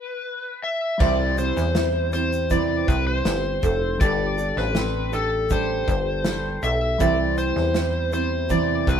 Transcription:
0.00 0.59 B4 medium
0.64 1.02 E5 medium
0.98 1.53 C2 loud
0.98 1.38 C3 medium
0.98 1.38 E3 medium
0.98 3.95 G3 medium
0.98 1.38 G3 medium
0.98 1.37 C4 medium
0.98 3.96 E4 medium
0.98 1.37 E4 medium
0.98 1.36 C5 medium
0.98 1.35 D5 loud
0.98 1.18 E5 loud
0.98 kick loud
0.98 crash medium
1.02 3.97 C5 medium
1.37 1.73 G3 soft
1.37 1.74 C4 soft
1.37 1.75 E4 soft
1.37 1.75 C5 soft
1.37 2.12 C5 medium
1.37 shaker medium
1.57 2.84 E2 medium
1.57 1.74 C5 medium
1.57 snare soft
1.57 shaker medium
1.75 2.13 G3 soft
1.75 2.13 C4 medium
1.75 2.12 E4 medium
1.75 2.11 C5 medium
1.75 2.12 C5 medium
1.75 snare loud
1.75 shaker medium
2.13 2.50 G3 soft
2.13 2.50 C4 medium
2.13 2.50 E4 medium
2.13 2.50 C5 medium
2.13 2.52 C5 medium
2.13 2.31 D5 medium
2.13 shaker soft
2.33 shaker soft
2.50 3.25 C3 medium
2.50 3.26 E3 medium
2.50 3.25 G3 medium
2.50 3.25 C4 medium
2.50 3.26 E4 medium
2.50 2.86 C5 medium
2.50 3.26 C5 medium
2.50 2.89 D5 loud
2.50 kick medium
2.50 shaker medium
2.88 3.23 C2 loud
2.88 3.07 B4 loud
2.88 3.06 C5 medium
2.88 kick medium
2.88 shaker medium
3.07 4.03 C5 loud
3.25 3.60 G1 medium
3.25 4.00 G3 medium
3.25 4.00 C4 medium
3.25 4.01 E4 medium
3.25 4.01 C5 medium
3.25 snare loud
3.25 shaker medium
3.63 3.97 F1 medium
3.63 3.81 A4 medium
3.63 kick medium
3.63 shaker medium
3.98 4.53 G1 loud
3.98 6.95 G3 medium
3.98 4.38 G3 medium
3.98 6.96 D4 medium
3.98 4.38 D4 medium
3.98 4.37 G4 medium
3.98 4.36 A4 medium
3.98 4.18 D5 loud
3.98 4.59 D5 medium
3.98 kick loud
3.98 shaker medium
4.02 6.97 A4 medium
4.37 4.75 D4 soft
4.37 4.75 G4 soft
4.37 4.75 A4 soft
4.37 shaker medium
4.57 5.84 A1 medium
4.57 5.15 B4 loud
4.57 4.75 C5 medium
4.57 snare soft
4.75 5.13 G3 medium
4.75 5.11 C4 medium
4.75 5.13 D4 medium
4.75 5.12 G4 medium
4.75 5.11 A4 medium
4.75 snare loud
4.75 shaker medium
5.12 5.49 D4 soft
5.12 5.50 G4 medium
5.12 5.50 A4 medium
5.12 5.52 A4 medium
5.12 5.31 D5 medium
5.12 shaker soft
5.50 6.24 G3 medium
5.50 6.25 D4 medium
5.50 6.26 G4 medium
5.50 6.25 A4 loud
5.50 5.86 C5 medium
5.50 6.67 C5 loud
5.50 kick medium
5.50 shaker medium
5.88 6.59 G1 loud
5.88 6.06 C5 medium
5.88 kick medium
5.88 shaker soft
6.25 7.00 G3 medium
6.25 7.00 D4 medium
6.25 7.00 G4 medium
6.25 7.00 A4 medium
6.25 snare loud
6.25 shaker medium
6.63 6.97 B1 medium
6.63 6.81 A4 medium
6.63 7.02 E5 loud
6.63 shaker medium
6.98 7.52 C2 loud
6.98 7.75 C3 medium
6.98 7.75 E3 medium
6.98 9.00 G3 medium
6.98 7.74 G3 medium
6.98 7.74 C4 medium
6.98 9.00 E4 medium
6.98 7.75 E4 medium
6.98 7.75 C5 loud
6.98 7.38 D5 medium
6.98 7.18 E5 medium
6.98 kick loud
6.98 shaker medium
7.02 9.00 C5 medium
7.38 8.12 C5 loud
7.38 shaker medium
7.56 8.83 E2 medium
7.56 7.74 C5 medium
7.56 snare soft
7.74 8.12 G3 medium
7.74 8.12 C4 medium
7.74 8.11 E4 medium
7.74 8.11 C5 medium
7.74 8.10 C5 medium
7.74 snare loud
7.74 shaker medium
8.12 8.48 G3 soft
8.12 8.49 C4 medium
8.12 8.49 E4 medium
8.12 8.49 C5 medium
8.12 8.52 C5 medium
8.12 8.30 D5 medium
8.12 shaker soft
8.49 9.00 C3 medium
8.49 9.00 E3 medium
8.49 9.00 G3 medium
8.49 9.00 C4 medium
8.49 9.00 E4 medium
8.49 8.85 C5 medium
8.49 9.00 C5 medium
8.49 8.89 D5 loud
8.49 kick medium
8.49 shaker medium
8.87 9.00 C2 loud
8.87 9.00 B4 medium
8.87 9.00 C5 medium
8.87 kick medium
8.87 shaker medium

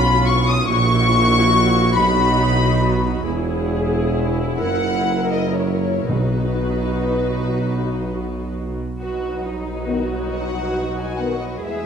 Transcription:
0.00 0.65 B1 medium
0.00 0.65 B2 medium
0.00 0.65 C#4 medium
0.00 0.65 F4 medium
0.00 0.27 B5 loud
0.00 0.28 B5 loud
0.26 0.47 C#6 medium
0.26 0.48 C#6 loud
0.48 0.69 D#6 medium
0.48 0.69 D#6 loud
0.69 1.94 A#1 medium
0.69 1.98 A#1 medium
0.69 1.94 A#2 medium
0.69 1.92 E4 medium
0.69 3.20 F#4 medium
0.69 1.94 C#6 loud
1.95 3.07 B1 medium
1.95 3.24 B1 medium
1.95 3.24 B2 medium
1.95 3.20 D#4 medium
1.95 3.23 B5 medium
1.95 3.23 B5 loud
3.23 4.63 E1 medium
3.23 4.58 E1 medium
3.23 4.57 E2 medium
3.23 6.05 E4 medium
3.23 4.57 G#4 medium
4.59 6.09 F#1 medium
4.59 6.08 F#1 medium
4.59 6.08 F#2 medium
4.59 6.05 A#4 medium
4.59 5.28 F#5 medium
5.32 5.57 D#5 medium
5.55 6.06 C#5 medium
5.55 6.08 C#5 medium
6.07 8.77 B1 medium
6.07 8.77 B2 medium
6.07 7.56 B2 medium
6.07 8.77 D#4 medium
6.07 8.77 F#4 medium
6.07 8.55 B4 medium
9.01 11.58 B1 medium
9.01 11.59 F#3 soft
9.01 11.59 D#4 soft
9.01 9.42 F#4 soft
9.01 11.85 B4 soft
9.45 9.88 D#4 soft
9.87 10.03 D#3 soft
9.87 10.02 B3 soft
9.87 11.62 F#4 soft
10.32 10.93 F#5 medium
10.99 11.20 G#5 medium
11.19 11.35 D#3 soft
11.19 11.35 B3 soft
11.19 11.40 F#5 medium
11.42 11.63 D#5 medium
11.62 11.85 E2 soft
11.62 11.85 G#3 soft
11.62 11.85 E4 soft
11.62 11.85 G#4 medium
11.62 11.85 E5 medium

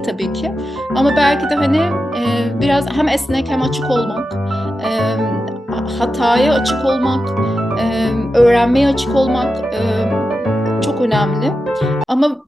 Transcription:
0.00 0.51 A4 soft
0.00 0.55 A5 medium
0.21 0.50 D2 medium
0.21 0.41 F#3 soft
0.56 0.74 F#3 soft
0.56 0.75 A3 soft
0.56 0.75 D4 soft
0.76 1.08 C5 medium
0.76 1.10 C6 medium
0.90 1.18 D2 medium
0.90 1.10 F#3 soft
1.09 1.22 A5 medium
1.09 1.23 A6 medium
1.23 1.42 F#3 medium
1.23 1.42 A3 soft
1.23 1.43 D4 soft
1.23 1.43 G5 medium
1.23 1.44 G6 medium
1.43 1.57 F#5 medium
1.43 1.57 F#6 medium
1.57 1.86 G2 medium
1.57 1.77 B3 soft
1.57 1.77 E5 medium
1.57 1.78 E6 medium
1.78 1.91 D5 medium
1.78 1.92 D6 medium
1.91 2.10 F#3 soft
1.91 2.10 B3 soft
1.91 2.11 D4 soft
1.91 2.11 C#5 medium
1.91 2.12 C#6 medium
2.12 2.25 D5 medium
2.12 2.26 D6 medium
2.25 2.54 A2 medium
2.25 2.45 C#4 soft
2.25 3.45 C#5 soft
2.25 3.48 C#6 medium
2.59 2.85 B1 medium
2.59 2.85 B2 medium
2.94 3.19 C#2 soft
2.94 3.19 C#3 soft
3.28 3.54 E2 medium
3.28 3.54 E3 medium
3.48 3.81 A4 soft
3.48 3.83 A5 medium
3.62 3.91 D3 medium
3.62 3.82 F#4 soft
3.82 3.96 F#5 medium
3.82 3.96 F#6 medium
3.96 4.15 F#3 soft
3.96 4.15 A3 soft
3.96 4.15 D4 soft
3.96 4.16 E5 medium
3.96 4.17 E6 medium
4.17 4.49 D5 medium
4.17 4.51 D6 medium
4.31 4.60 G2 medium
4.31 4.51 B3 soft
4.51 4.84 E5 soft
4.51 4.85 E6 medium
4.65 4.83 G3 soft
4.65 4.84 B3 soft
4.65 4.84 D4 soft
4.84 4.98 D5 medium
4.84 4.98 D6 medium
4.98 5.28 A2 medium
4.98 5.19 C#4 soft
4.98 5.18 C#5 medium
4.98 5.19 C#6 medium
5.18 5.97 A4 medium
5.18 6.01 A5 medium
5.33 5.52 G3 soft
5.33 5.52 B3 soft
5.33 5.53 C#4 soft
5.68 5.97 D2 medium
5.68 5.88 F#3 medium
6.02 6.21 F#3 medium
6.02 6.21 A3 medium
6.02 6.21 D4 medium
6.22 6.54 A4 medium
6.22 6.56 A5 medium
6.35 6.64 D2 medium
6.35 6.55 F#3 soft
6.55 6.69 F#5 medium
6.55 6.69 F#6 loud
6.68 6.88 F#3 soft
6.68 6.88 C4 soft
6.68 6.88 D4 soft
6.68 6.89 E5 medium
6.68 6.90 E6 medium
6.89 7.03 D5 medium
6.89 7.03 D6 medium
7.03 7.32 G2 medium
7.03 7.22 G3 soft
7.03 7.24 B3 soft
7.03 7.23 D4 soft
7.03 7.23 B4 medium
7.03 7.24 B5 medium
7.24 7.36 C#5 medium
7.24 7.35 C#6 medium
7.37 7.66 A2 medium
7.37 7.56 E3 soft
7.37 7.56 A3 soft
7.37 7.57 C#4 soft
7.37 7.57 G4 soft
7.37 7.57 C#5 medium
7.37 7.58 C#6 medium
7.57 7.71 E5 medium
7.57 7.71 E6 medium
7.71 8.00 D2 medium
7.71 7.91 F#3 soft
7.71 8.70 D5 medium
7.71 8.73 D6 medium
8.04 8.30 C#2 medium
8.04 8.31 C#3 medium
8.39 8.65 B1 medium
8.39 8.65 B2 medium
8.73 8.99 C#2 medium
8.73 8.99 C#3 medium
8.94 9.26 F#4 soft
8.94 9.28 A4 medium
9.07 9.36 D2 medium
9.07 9.27 F#3 soft
9.28 9.41 D5 medium
9.28 9.42 F#5 medium
9.42 9.61 F#3 soft
9.42 9.61 A3 soft
9.42 9.62 D4 soft
9.42 9.62 C#5 medium
9.42 9.63 E5 medium
9.63 9.95 B4 medium
9.63 9.97 D5 medium
9.76 10.05 G2 medium
9.76 9.97 B3 soft
9.97 10.09 C#5 medium
9.97 10.10 E5 medium
10.10 10.30 G3 medium
10.10 10.30 B3 soft
10.10 10.30 D4 medium
10.10 10.30 A4 medium
10.10 10.31 C#5 medium
10.30 10.44 B4 medium
10.30 10.44 D5 medium
10.45 10.74 A2 medium
10.45 10.65 C#4 medium
10.45 10.64 A4 medium
10.45 10.65 C#5 medium
10.66 11.43 E4 medium
10.66 11.47 A4 medium
10.78 10.97 G3 soft
10.78 10.97 B3 medium
10.78 10.97 C#4 medium
11.12 11.41 D3 medium
11.12 11.33 F#4 medium
11.47 11.65 F#3 medium
11.47 11.66 A3 medium
11.47 11.66 D4 medium
11.66 11.99 A4 medium
11.66 12.01 C5 medium
11.81 12.04 D3 medium
11.81 12.01 F#4 medium

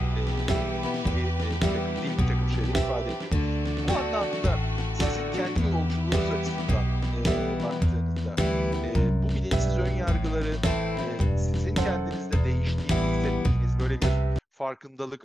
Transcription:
0.00 0.84 B1 medium
0.00 1.01 B2 medium
0.00 1.04 E4 medium
0.00 3.27 G4 medium
0.00 3.27 B4 medium
0.27 snare soft
0.38 snare soft
0.48 0.81 E3 medium
0.48 0.82 G3 medium
0.48 0.82 B3 medium
0.48 0.82 E4 medium
0.48 0.97 G4 medium
0.48 0.97 B4 medium
0.48 0.97 E5 loud
0.48 kick medium
0.48 snare loud
0.48 hi-hat pedal medium
0.83 1.06 B3 soft
0.83 1.05 E4 medium
0.83 snare soft
0.94 snare soft
1.05 1.97 E2 medium
1.05 2.14 E2 medium
1.05 5.53 D4 medium
1.05 kick loud
1.05 snare soft
1.40 snare soft
1.51 snare soft
1.61 2.16 E3 medium
1.61 2.17 G3 medium
1.61 2.17 B3 medium
1.61 2.18 E4 medium
1.61 2.10 G4 medium
1.61 2.10 B4 medium
1.61 2.10 E5 medium
1.61 kick medium
1.61 snare loud
1.61 hi-hat pedal medium
1.96 snare soft
2.07 snare soft
2.19 3.10 B1 medium
2.19 2.73 B2 medium
2.19 kick loud
2.19 snare soft
2.53 snare soft
2.64 snare soft
2.73 3.30 C4 medium
2.73 3.22 G4 medium
2.73 3.22 B4 medium
2.73 3.22 E5 medium
2.73 kick medium
2.73 snare loud
2.73 hi-hat pedal medium
3.09 snare soft
3.20 snare soft
3.31 4.23 D2 medium
3.31 3.87 D3 medium
3.31 5.55 A3 medium
3.31 5.54 F#4 medium
3.31 kick medium
3.31 snare soft
3.66 snare soft
3.77 snare soft
3.88 4.42 D3 medium
3.88 4.42 A3 medium
3.88 4.43 D4 medium
3.88 4.35 F#4 medium
3.88 4.43 F#4 medium
3.88 4.35 A4 medium
3.88 4.36 D5 medium
3.88 kick medium
3.88 snare loud
3.88 hi-hat pedal medium
4.21 snare soft
4.33 snare soft
4.44 5.35 A1 medium
4.44 5.52 A2 medium
4.44 kick medium
4.44 snare soft
4.78 snare soft
4.99 5.32 D3 medium
4.99 5.33 A3 medium
4.99 5.33 D4 medium
4.99 5.47 F#4 medium
4.99 5.33 F#4 medium
4.99 5.48 A4 medium
4.99 5.48 D5 medium
4.99 kick medium
4.99 snare loud
4.99 hi-hat pedal medium
5.34 5.57 D4 soft
5.34 5.56 F#4 medium
5.34 snare soft
5.45 snare soft
5.56 6.48 E2 medium
5.56 6.65 E2 medium
5.56 7.80 B3 medium
5.56 7.80 E4 medium
5.56 7.80 G4 medium
5.56 kick loud
5.56 snare soft
5.90 snare soft
6.12 6.67 E3 medium
6.12 6.68 G3 medium
6.12 6.68 B3 medium
6.12 6.68 E4 medium
6.12 6.60 G4 medium
6.12 6.60 B4 medium
6.12 6.61 E5 medium
6.12 kick medium
6.12 snare loud
6.12 hi-hat pedal loud
6.46 snare soft
6.58 snare soft
6.69 7.60 B1 medium
6.69 7.77 B2 medium
6.69 kick medium
6.69 snare soft
7.03 snare soft
7.25 7.79 E3 medium
7.25 7.80 G3 medium
7.25 7.80 B3 medium
7.25 7.81 E4 medium
7.25 7.73 G4 medium
7.25 7.73 B4 medium
7.25 7.74 E5 medium
7.25 kick medium
7.25 snare loud
7.25 hi-hat pedal medium
7.60 snare soft
7.71 snare soft
7.82 8.27 E2 medium
7.82 kick loud
7.82 snare soft
8.17 snare soft
8.37 8.86 D2 medium
8.37 8.70 E3 medium
8.37 8.71 G3 medium
8.37 8.71 B3 medium
8.37 8.71 E4 loud
8.37 8.86 G4 medium
8.37 8.86 B4 medium
8.37 8.87 E5 loud
8.37 kick loud
8.37 snare loud
8.37 hi-hat pedal medium
8.72 8.95 B3 soft
8.72 8.94 E4 medium
8.72 snare soft
8.95 9.43 C2 medium
8.95 9.49 F#2 medium
8.95 kick medium
8.95 snare soft
9.29 snare soft
9.51 9.99 B1 medium
9.51 10.05 G2 medium
9.51 9.99 G4 medium
9.51 9.99 B4 medium
9.51 10.00 E5 loud
9.51 kick medium
9.51 snare loud
9.51 hi-hat pedal medium
9.86 snare soft
10.07 10.99 A1 medium
10.07 11.16 A2 medium
10.07 kick loud
10.07 snare soft
10.25 snare soft
10.42 snare soft
10.52 snare soft
10.63 10.96 E3 medium
10.63 10.97 A3 medium
10.63 10.97 C4 loud
10.63 10.97 E4 medium
10.63 11.11 A4 medium
10.63 11.12 C5 medium
10.63 11.12 E5 medium
10.63 kick medium
10.63 snare loud
10.63 hi-hat pedal loud
10.97 11.20 C4 soft
10.97 11.20 E4 soft
10.97 snare soft
11.19 12.12 E1 medium
11.19 11.75 G2 medium
11.19 kick loud
11.19 snare soft
11.54 snare soft
11.76 12.31 F#2 medium
11.76 12.24 A4 medium
11.76 12.25 C5 medium
11.76 12.25 F#5 loud
11.76 kick medium
11.76 snare loud
11.76 hi-hat pedal medium
12.11 snare soft
12.32 12.79 E1 medium
12.32 13.41 E2 medium
12.32 kick loud
12.32 snare soft
12.67 snare soft
12.78 snare soft
12.89 13.37 A1 medium
12.89 13.43 E3 medium
12.89 13.44 G3 medium
12.89 13.44 B3 medium
12.89 13.44 E4 medium
12.89 13.37 G4 medium
12.89 13.38 B4 medium
12.89 13.38 E5 medium
12.89 kick medium
12.89 snare loud
12.89 hi-hat pedal loud
13.24 snare soft
13.45 13.94 B1 medium
13.45 13.99 B2 medium
13.45 kick loud
13.45 snare soft
13.80 snare soft
14.02 14.39 C2 medium
14.02 14.39 C3 medium
14.02 14.39 G4 medium
14.02 14.39 B4 medium
14.02 14.39 E5 medium
14.02 kick medium
14.02 snare loud
14.02 hi-hat pedal medium

